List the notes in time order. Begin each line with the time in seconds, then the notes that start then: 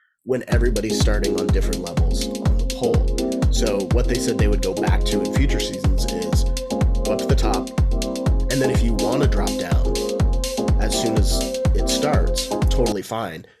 0.52 G#3 C4 D#4 F4 G#4 C5 C6, kick, closed hi-hat
0.66 closed hi-hat
0.76 closed hi-hat
0.89 G#3 C4 D#4 F4 G#4, closed hi-hat
1.00 kick, closed hi-hat
1.14 closed hi-hat
1.24 G#3 C4 D#4 F4 G#4, closed hi-hat
1.38 closed hi-hat
1.49 kick, closed hi-hat
1.62 G#3 C4 D#4 F4 G#4, closed hi-hat
1.73 closed hi-hat
1.87 closed hi-hat
1.97 kick, closed hi-hat
2.10 G#3 A#3 C#4 F4 G#4, closed hi-hat
2.21 closed hi-hat
2.35 closed hi-hat
2.45 G#3 C#4, kick, closed hi-hat
2.59 closed hi-hat
2.70 closed hi-hat
2.83 G#3 A#3 C#4 F4 G#4, closed hi-hat
2.94 kick, closed hi-hat
3.08 closed hi-hat
3.18 G3 A#3 C4 E4 G4, closed hi-hat
3.32 closed hi-hat
3.42 kick, closed hi-hat
3.55 G3 A#3 C4 E4 G4, closed hi-hat
3.67 closed hi-hat
3.80 closed hi-hat
3.91 kick, closed hi-hat
4.04 G3 A#3 C4 E4 G4, closed hi-hat
4.15 closed hi-hat
4.28 closed hi-hat
4.39 F4, kick, closed hi-hat
4.53 closed hi-hat
4.63 closed hi-hat
4.76 G#3 C4 D#4 F4 G#4, closed hi-hat
4.87 kick, closed hi-hat
5.01 closed hi-hat
5.11 G#3 C4 D#4 F4 G#4, closed hi-hat
5.25 closed hi-hat
5.36 kick, closed hi-hat
5.49 G#3 C4 D#4 F4 G#4, closed hi-hat
5.60 closed hi-hat
5.73 closed hi-hat
5.84 kick, closed hi-hat
5.97 G#3 A#3 C#4 F4 G#4, closed hi-hat
6.08 closed hi-hat
6.22 closed hi-hat
6.32 G#3 A#3 C#4 F4 G#4, kick, closed hi-hat
6.46 closed hi-hat
6.57 closed hi-hat
6.70 G#3 A#3 C#4 F4 G#4, closed hi-hat
6.81 kick, closed hi-hat
6.95 closed hi-hat
7.05 G3 A#3 C4 E4 G4, closed hi-hat
7.19 closed hi-hat
7.29 kick, closed hi-hat
7.43 G3 A#3 C4 E4 G4, closed hi-hat
7.54 closed hi-hat
7.67 closed hi-hat
7.78 kick, closed hi-hat
7.91 G3 A#3 C4 E4 G4, closed hi-hat
8.02 closed hi-hat
8.16 closed hi-hat
8.26 G#3 D#4 G#4 C5 C6, kick, closed hi-hat
8.40 closed hi-hat
8.51 open hi-hat
8.63 G#3 C4 D#4 F4 G#4, closed hi-hat
8.75 kick, closed hi-hat
8.88 closed hi-hat
8.98 G#3 C4 D#4 F4 G#4, open hi-hat
9.12 closed hi-hat
9.23 kick, closed hi-hat
9.36 G#3 C4 D#4 F4 G#4, closed hi-hat
9.47 open hi-hat
9.61 closed hi-hat
9.71 kick, closed hi-hat
9.84 G#3 A#3 C#4 F4 G#4, closed hi-hat
9.95 open hi-hat
10.09 closed hi-hat
10.20 G#3 A#3 C#4 F4 G#4, kick, closed hi-hat
10.33 closed hi-hat
10.44 open hi-hat
10.57 G#3 A#3 C#4 F4 G#4, closed hi-hat
10.68 kick, closed hi-hat
10.82 closed hi-hat
10.92 G3 A#3 C4 E4 G4, open hi-hat
11.06 closed hi-hat
11.17 kick, closed hi-hat
11.30 G3 A#3 C4 E4 G4, closed hi-hat
11.41 open hi-hat
11.54 closed hi-hat
11.65 kick, closed hi-hat
11.78 G3 A#3 C4 E4 G4, closed hi-hat
11.89 open hi-hat
12.03 closed hi-hat
12.13 G#3 C4 D#4 F4 G#4, kick, closed hi-hat
12.27 closed hi-hat
12.38 open hi-hat
12.50 G#3 C4 D#4 F4 G#4, closed hi-hat
12.62 kick, closed hi-hat
12.76 closed hi-hat
12.85 G#3 C4 D#4 F4 G#4, open hi-hat